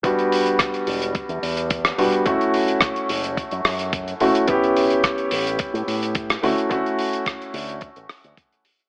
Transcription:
<<
  \new Staff \with { instrumentName = "Grand piano" } { \time 4/4 \key e \dorian \tempo 4 = 108 <g b d' fis'>2.~ <g b d' fis'>8 <g b d' fis'>8 | <a cis' e' fis'>2.~ <a cis' e' fis'>8 <a cis' e' fis'>8 | <b cis' e' g'>2.~ <b cis' e' g'>8 <a cis' e' fis'>8 | <a cis' e' fis'>2.~ <a cis' e' fis'>8 r8 | }
  \new Staff \with { instrumentName = "Fingered electric bass" } { \clef bass \time 4/4 \key e \dorian e,,16 r4 r16 e,,8 r16 e,16 e,8. r16 e,,16 r16 | fis,,16 r4 r16 fis,,8 r16 fis,16 fis,8. r16 fis,,16 r16 | a,,16 r4 r16 a,,8 r16 a,16 a,8. r16 d,16 r16 | d,16 r4 r16 d,8 r16 a,,16 r16 d,16 r4 | }
  \new DrumStaff \with { instrumentName = "Drums" } \drummode { \time 4/4 <hh bd>16 hh16 hho16 hh16 <hh bd ss>16 hh16 hho16 hh16 <hh bd>16 hh16 hho16 hh16 <hh bd>16 <hh ss>16 hho16 hh16 | <hh bd>16 hh16 hho16 hh16 <hh bd ss>16 hh16 hho16 hh16 <hh bd>16 hh16 <hho ss>16 hh16 <hh bd>16 hh16 hho16 hh16 | <hh bd>16 hh16 hho16 hh16 <hh bd ss>16 hh16 hho16 hh16 <hh bd>16 hh16 hho16 hh16 <hh bd>16 <hh ss>16 hho16 hh16 | <hh bd>16 hh16 hho16 hh16 <hh bd ss>16 hh16 hho16 hh16 <hh bd>16 hh16 <hho ss>16 hh16 <hh bd>16 hh16 hho16 hh16 | }
>>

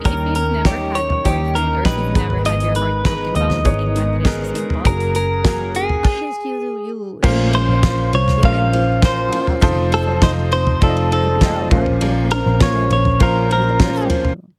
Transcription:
<<
  \new Staff \with { instrumentName = "Clean electric guitar" } { \time 4/4 \key fis \mixolydian \tempo 4 = 100 ais'8 ais'8 g'8 cis''8 g'8 ais'8 b'4 | dis''8 b'8 b'8 dis''2 r8 | ais'8 ais'4 gis'2 r8 | \key bes \minor r8 c''4 des''8 f''4 c''8. r16 |
r8 a'8 c''8 c''8 a'8 a'4 r8 | r8 bes'8 des''8 des''8 bes'8 bes'4 r8 | }
  \new Staff \with { instrumentName = "Felt piano" } { \time 4/4 \key fis \mixolydian <dis' g' cis''>8. r16 <dis' g' cis''>8. r16 <dis' g' cis''>8. r16 <dis' g' dis''>8 <b gis' ais''>8~ | <b gis' ais''>8 r8 <b gis' ais''>8. r16 <b gis' cis''>8. r16 <b gis' ais'>8. r16 | <ais fis' gis'>8. r16 <ais fis' ais'>8. r2 r16 | \key bes \minor <des' f' bes' c''>8. r16 <des' f' bes' c''>8. r16 <des' f' bes' c''>8. r16 <des' f' bes' c''>8. r16 |
<ees' f' a' c''>8. r16 <ees' f' a' ees''>8. r16 <ees' f' a' d'' ees''>8. r16 <ees' f' a' ees''>8 <des' f' bes' c''>8~ | <des' f' bes' c''>8 r8 <des' f' bes'>8. r16 <des' f' bes' c''>8. r16 <des' f' bes' c''>8. r16 | }
  \new Staff \with { instrumentName = "Felt piano" } { \clef bass \time 4/4 \key fis \mixolydian dis4. r2 gis,8~ | gis,4 r2. | r1 | \key bes \minor bes,4. r2 r8 |
r2. r8 bes,8~ | bes,4 r2. | }
  \new Staff \with { instrumentName = "Steel-string acoustic guitar" } { \time 4/4 \key fis \mixolydian <dis g cis' dis' ais'>8 <cis' dis' ais'>8 <dis g cis' dis' ais'>8 <cis' dis' ais'>8 <g cis' dis' ais'>8 <cis' dis' ais'>8 <dis g cis' dis' ais'>8 <gis b dis' ais'>8 | <gis, dis gis b dis' ais'>8 <gis b dis' ais'>8 <gis, dis gis b dis' ais'>8 <gis b dis' ais'>8 <gis b dis' ais'>8 <gis b dis' ais'>8 <gis, dis gis b dis' ais'>8 <gis b dis' ais'>8 | <fis cis' gis' ais'>8 <cis' gis' ais'>8 <fis cis' gis' ais'>8 <cis' gis' ais'>8 r2 | \key bes \minor <bes, f bes des' f' c''>8 <bes des' f' c''>8 <bes des' f' c''>8 <bes des' f' c''>8 <bes, f bes des' f' c''>8 <bes des' f' c''>8 <bes des' f' c''>8 <bes des' f' c''>8 |
<f a c' ees' c''>8 <c' ees' c''>8 <a c' ees' c''>8 <c' ees' c''>8 <f a c' ees' c''>8 <c' ees' c''>8 <a c' ees' c''>8 <bes des' f' c''>8 | <bes, f bes des' f' c''>8 <bes des' f' c''>8 <bes des' f' c''>8 <bes des' f' c''>8 <bes, f bes des' f' c''>8 <bes des' f' c''>8 <bes des' f' c''>8 <bes des' f' c''>8 | }
  \new Staff \with { instrumentName = "Picked electric bass" } { \clef bass \time 4/4 \key fis \mixolydian dis,2 dis,4 ais,,8 gis,,8~ | gis,,4. dis,8 gis,,4. r8 | fis,,2 r2 | \key bes \minor bes,,8. bes,,8. c,8 bes,,4. r8 |
f,,4 f,,4 f,,4. bes,,8~ | bes,,8. bes,,8. bes,,8 bes,,4. r8 | }
  \new DrumStaff \with { instrumentName = "Drums" } \drummode { \time 4/4 <hh bd>8 hh8 <hh bd sn>8 hh16 tomfh16 <hh bd>8 hh8 <hh bd sn>8 <hh bd tomfh>16 tomfh16 | hh16 hh16 hh8 <hh bd sn>8 hh16 <sn tomfh>16 <hh bd>8 hh8 <hh bd sn>8 hh16 tomfh16 | <hh bd>16 hh16 hh8 <hh bd sn>8 hh16 tomfh16 <cymc bd>4 r4 | <cymc bd>8 cymr8 <bd cymr sn>8 cymr16 <sn tomfh>16 <bd cymr>8 cymr8 <bd cymr sn>8 cymr16 tomfh16 |
<bd cymr>8 cymr8 <bd cymr sn>8 cymr16 tomfh16 <bd cymr>16 cymr16 cymr8 <bd cymr sn>8 <bd cymr tomfh>16 tomfh16 | cymr8 cymr8 <bd cymr sn>8 cymr16 tomfh16 <bd cymr>8 cymr8 <bd cymr sn>8 <cymr tomfh>16 tomfh16 | }
>>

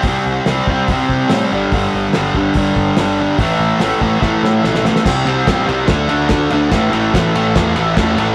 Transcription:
<<
  \new Staff \with { instrumentName = "Distorted electric guitar" } { \clef bass \time 4/4 \key a \dorian \tempo 4 = 144 <c g c'>4 <c g c'>8 <c g c'>8 <c g c'>4 <c g c'>8 <g, d g>8 | <g, d g>4 <g, d g>8 <g, d g>8 <g, d g>4 <g, d g>8 <g, d g>8 | <a, e a>4 <a, e a>8 <a, e a>8 <a, e a>4 <a, e a>8 <a, e a>8 | <c g c'>8 <c g c'>8 <c g c'>8 <c g c'>8 <d a d'>8 <d a d'>8 <d a d'>8 <d a d'>8 |
<a, e a>8 <a, e a>8 <a, e a>8 <a, e a>8 <a, e a>8 <a, e a>8 <a, e a>8 <a, e a>8 | }
  \new Staff \with { instrumentName = "Picked electric bass" } { \clef bass \time 4/4 \key a \dorian c,8 c,8 c,8 c,8 c,8 c8 a,8 g,,8 | g,,8 g,,8 g,,8 g,,8 g,,8 g,,8 g,,4 | a,,8 a,,8 a,,8 a,,8 a,,8 a,8 b,,4 | c,8 c,8 a,,8 c,8 d,8 d,8 d,8 d,8 |
a,,8 a,,8 a,,8 a,,8 e,8 a,,8 e,8 a,,8 | }
  \new DrumStaff \with { instrumentName = "Drums" } \drummode { \time 4/4 <hho bd>4 <hho sn>8 bd8 <hho bd>8 bd8 <hho sn>4 | <hho bd>4 <hho sn>8 bd8 <hho bd>8 bd8 <hho sn>4 | <hho bd>4 <hho sn>8 bd8 <bd sn>8 sn8 sn16 sn16 sn16 sn16 | <cymc bd sn>8 cymr8 <bd cymr sn>8 cymr8 <bd cymr sn>8 cymr8 <bd cymr sn>8 cymr8 |
<bd cymr sn>8 cymr8 <bd cymr sn>8 cymr8 <bd cymr sn>8 cymr8 <bd cymr sn>8 cymr8 | }
>>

